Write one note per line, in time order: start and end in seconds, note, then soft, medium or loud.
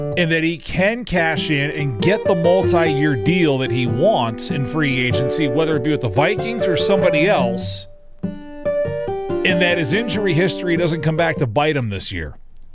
0.00 0.12 D3 medium
0.00 0.12 D4 soft
0.12 0.70 C3 medium
0.77 1.34 G3 medium
1.17 1.77 G4 soft
1.37 1.95 G3 medium
1.37 2.60 E4 soft
1.79 2.59 G4 soft
2.00 2.57 G3 medium
2.00 2.21 A#4 loud
2.25 2.43 D5 medium
2.44 2.63 A#4 loud
2.62 3.20 G2 medium
2.62 2.83 F4 loud
2.85 4.71 G4 medium
3.26 3.83 G3 medium
3.66 4.89 F4 soft
3.86 4.44 D3 medium
3.86 4.49 B3 soft
4.49 5.07 G3 medium
4.49 5.12 B3 medium
4.90 5.09 F4 soft
5.10 5.69 D3 medium
5.10 5.72 D4 medium
5.10 6.14 F#4 medium
5.10 6.18 A4 soft
5.10 6.18 D5 medium
5.73 6.31 D4 medium
6.15 6.78 F#4 soft
6.15 6.37 C5 medium
6.15 6.38 F5 medium
6.37 6.95 D3 medium
6.37 6.58 C5 medium
6.37 6.58 F5 loud
6.60 6.78 A4 medium
6.60 6.79 D5 medium
6.79 7.59 F#4 soft
6.79 6.99 A4 medium
6.79 7.00 D5 loud
6.98 7.38 E3 medium
6.98 7.41 D5 loud
7.38 7.60 F#3 medium
7.60 8.19 G2 medium
8.23 8.82 G3 medium
8.23 8.65 D4 medium
8.65 8.84 D4 soft
8.65 9.07 D5 medium
8.85 9.45 D3 medium
8.85 9.06 A#4 medium
9.07 9.91 G4 medium
9.29 9.49 D4 medium
9.29 9.91 F4 medium
9.49 10.07 G3 medium
9.49 9.69 D4 medium
9.70 10.74 D4 medium
9.91 10.12 B3 soft
10.12 10.70 C3 medium
10.12 10.76 G3 medium
10.76 11.33 G3 medium
10.76 11.45 A#4 soft
11.18 11.45 C5 soft
11.36 11.45 G3 medium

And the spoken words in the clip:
and that he can cash in and get the multi year deal that he wants in free agency, whether it be with the Vikings or somebody else, and that his injury history doesn't come back to bite him this year.